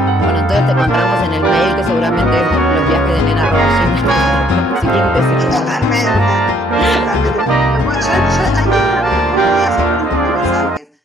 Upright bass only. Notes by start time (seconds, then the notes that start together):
Already playing: G2
0.20 F2
0.53 C3
0.86 A#2
1.19 F2
1.51 D2
1.84 A#1
2.17 G#1
2.38 muted upright bass stroke
2.50 D#2
2.83 C#2
3.17 G#1
3.49 F#1
3.84 A#1
4.16 C#2
4.49 F2
4.69 muted upright bass stroke
4.82 A2
4.93 G2
5.04 D#2
5.14 C3
5.48 D3
5.81 A2
6.14 G2
6.47 F2
6.81 D2
7.14 C#2
7.34 muted upright bass stroke
7.46 C2
7.79 G1
8.13 F1
8.45 G#1
8.78 A#1
9.11 D2
9.44 F2
9.77 D#2
10.11 D2
10.44 F2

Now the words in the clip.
Bueno, entonces te encontramos en el mail que seguramente es losviajesdenena.gmail.com si quieren decirle Totalmente, totalmente. No, no, me puede, yo, yo ahí Instagram entro todos los días, entro, respondo mensajes.